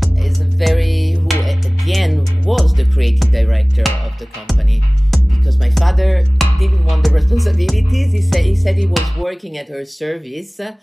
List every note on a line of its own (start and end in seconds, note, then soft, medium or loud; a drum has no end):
0.02 1.27 F2 loud
0.02 kick medium
0.02 closed hi-hat medium
0.35 closed hi-hat soft
0.66 kick loud
0.66 closed hi-hat soft
1.30 1.93 F2 loud
1.30 finger snap medium
1.30 closed hi-hat soft
1.63 closed hi-hat soft
1.94 2.55 F2 medium
1.94 closed hi-hat medium
2.27 closed hi-hat soft
2.58 3.83 C2 medium
2.58 kick loud
2.58 closed hi-hat medium
3.22 kick loud
3.22 closed hi-hat medium
3.86 finger snap medium
3.86 kick loud
3.86 closed hi-hat medium
4.49 5.10 G1 medium
4.49 kick loud
4.49 closed hi-hat medium
5.13 6.38 C2 loud
5.13 kick loud
5.13 closed hi-hat medium
5.77 kick loud
5.77 closed hi-hat medium
6.41 7.34 C2 loud
6.41 finger snap medium
6.41 kick loud
6.41 closed hi-hat medium
7.05 kick loud
7.05 closed hi-hat medium
7.37 7.65 D#2 medium
7.69 8.93 F2 loud
7.69 kick loud
7.69 closed hi-hat medium
8.32 kick loud
8.32 closed hi-hat medium
8.96 finger snap medium
8.96 kick loud
8.96 closed hi-hat medium